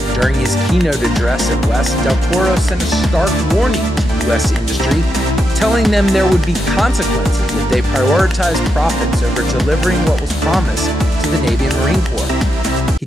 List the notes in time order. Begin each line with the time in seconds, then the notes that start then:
Already playing: G3 D4 A#4
0.00 G1 A#3 D4 G4 D5 F5
0.10 closed hi-hat, cabasa
0.22 kick, snare, closed hi-hat, cabasa
0.34 G2 A#3 D4 G4 D5 A5, closed hi-hat, cabasa
0.46 finger snap, open hi-hat, cabasa
0.57 closed hi-hat, cabasa
0.69 A#1 D3 A#3 C4 D4 F4 C5 F5, kick, closed hi-hat, cabasa
0.81 finger snap, closed hi-hat, cabasa
0.92 open hi-hat, cabasa
1.04 A#1 A#3 D4 F4 C5 A#5, closed hi-hat, cabasa
1.16 kick, snare, closed hi-hat, cabasa
1.28 closed hi-hat
1.39 A#1 A#3 D4 F4 C5 A#5, snare, open hi-hat, cabasa
1.51 closed hi-hat, cabasa
1.63 A#1 A#3 D4 F4 C5 D5, kick, closed hi-hat, cabasa
1.75 closed hi-hat, cabasa
1.86 A#1 A#3 D4 F4 C5 G5, finger snap, open hi-hat, cabasa
1.98 A#1 A#3 D4 F4 C5 G5, closed hi-hat, cabasa
2.10 kick, snare, closed hi-hat, cabasa
2.22 A#1 A#3 D4 F4 C5 G5, closed hi-hat, cabasa
2.33 finger snap, open hi-hat, cabasa
2.45 closed hi-hat, cabasa
2.57 D2 A3 D4 E4 D5 E5, kick, closed hi-hat, ride, cabasa
2.68 finger snap, closed hi-hat, cabasa
2.80 snare, open hi-hat, cabasa
2.92 D2 A3 D4 E4 D5 A5, closed hi-hat, cabasa
3.04 kick, snare, closed hi-hat, ride, cabasa
3.15 closed hi-hat
3.27 D2 A3 D4 E4 D5 A5, open hi-hat, cabasa
3.39 closed hi-hat, cabasa
3.50 D2 A3 D4 E4 D5 E5, kick, closed hi-hat, ride, cabasa
3.62 closed hi-hat, cabasa
3.74 D2 A3 D4 E4 D5 E5, finger snap, open hi-hat, cabasa
3.86 closed hi-hat, cabasa
3.97 kick, snare, closed hi-hat, ride, cabasa
4.09 D2 A3 D4 E4 D5 G5, closed hi-hat, cabasa
4.21 finger snap, open hi-hat, cabasa
4.33 closed hi-hat, cabasa
4.44 C2 C3 G3 C4 E4 G4 E5 G5, kick, closed hi-hat, ride, cabasa
4.56 finger snap, closed hi-hat, cabasa
4.68 open hi-hat, cabasa
4.79 C2 C4 E4 G4 E5 A#5, closed hi-hat, cabasa
4.91 kick, snare, closed hi-hat, ride, cabasa
5.03 closed hi-hat
5.14 C2 C4 E4 G4 E5 A#5, snare, open hi-hat, cabasa
5.26 closed hi-hat, cabasa
5.38 C2 C4 E4 G4 E5 G5, kick, closed hi-hat, ride, cabasa
5.50 closed hi-hat, cabasa
5.61 C2 C4 E4 G4 E5 G5, finger snap, open hi-hat, cabasa
5.73 closed hi-hat, cabasa
5.85 kick, snare, closed hi-hat, ride, cabasa
5.97 C2 C4 E4 G4 E5 A5, closed hi-hat, cabasa
6.08 finger snap, open hi-hat, cabasa
6.20 closed hi-hat, cabasa
6.32 G1 A#3 D4 G4 A#4 D5 G5, kick, closed hi-hat, ride, cabasa
6.44 finger snap, closed hi-hat, cabasa
6.55 snare, open hi-hat, cabasa
6.67 G1 A#3 D4 G4 D5 A#5, closed hi-hat, cabasa
6.79 kick, snare, closed hi-hat, ride, cabasa
6.90 closed hi-hat
7.02 G1 A#3 D4 G4 D5 A#5, open hi-hat, cabasa
7.14 closed hi-hat, cabasa
7.25 G1 A#3 D4 G4 D5 F5, kick, closed hi-hat, ride, cabasa
7.37 closed hi-hat, cabasa
7.49 G1 A#3 D4 G4 D5 F5, finger snap, open hi-hat, cabasa
7.61 closed hi-hat, cabasa
7.72 kick, snare, closed hi-hat, ride, cabasa
7.84 G2 A#3 D4 G4 D5 A5, closed hi-hat, cabasa
7.96 finger snap, open hi-hat, cabasa
8.08 closed hi-hat, cabasa
8.19 A#1 D3 A#3 C4 D4 F4 C5 F5, kick, closed hi-hat, ride, cabasa
8.31 finger snap, closed hi-hat, cabasa
8.43 open hi-hat, cabasa
8.54 A#1 A#3 D4 F4 C5 A#5, closed hi-hat, cabasa
8.66 kick, snare, closed hi-hat, ride, cabasa
8.78 closed hi-hat
8.89 A#1 A#3 D4 F4 C5 A#5, snare, open hi-hat, cabasa
9.01 closed hi-hat, cabasa
9.13 A#1 A#3 D4 F4 C5 D5, kick, closed hi-hat, ride, cabasa
9.25 closed hi-hat, cabasa
9.36 A#1 A#3 D4 F4 C5 D5, finger snap, open hi-hat, cabasa
9.48 closed hi-hat, cabasa
9.60 kick, snare, closed hi-hat, ride, cabasa
9.71 A#1 A#3 D4 F4 C5 G5, closed hi-hat, cabasa
9.83 finger snap, open hi-hat, cabasa
9.95 closed hi-hat, cabasa
10.07 D2 A3 D4 E4 D5 E5, kick, closed hi-hat, ride, cabasa
10.18 finger snap, closed hi-hat, cabasa
10.30 snare, open hi-hat, cabasa
10.42 D2 A3 D4 E4 D5 A5, closed hi-hat, cabasa
10.54 kick, snare, closed hi-hat, ride, cabasa
10.65 closed hi-hat
10.77 D2 A3 D4 E4 D5 A5, open hi-hat, cabasa
10.89 closed hi-hat, cabasa
11.00 D2 A3 D4 E4 D5 E5, kick, closed hi-hat, ride, cabasa
11.12 closed hi-hat, cabasa
11.24 D2 A3 D4 E4 D5 E5, finger snap, open hi-hat, cabasa
11.36 closed hi-hat, cabasa
11.47 kick, snare, closed hi-hat, ride, cabasa
11.59 D2 A3 D4 E4 D5 G5, closed hi-hat, cabasa
11.71 finger snap, open hi-hat, cabasa
11.82 closed hi-hat, cabasa
11.94 C2 C3 G3 C4 E4 G4 E5 G5, kick, closed hi-hat, ride, cabasa
12.06 finger snap, closed hi-hat, cabasa
12.18 open hi-hat, cabasa
12.29 C2 C4 E4 G4 E5 A#5, closed hi-hat, cabasa
12.41 kick, snare, closed hi-hat, ride, cabasa
12.53 closed hi-hat
12.64 C2 C4 E4 G4 E5 A#5, snare, open hi-hat, cabasa
12.76 closed hi-hat, cabasa
12.88 C2 C4 E4 G4 E5 G5, kick, closed hi-hat, ride, cabasa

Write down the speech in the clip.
During his keynote address at West, Del Toro sent a stark warning to U.S. industry, telling them there would be consequences if they prioritized profits over delivering what was promised to the Navy and Marine Corps. He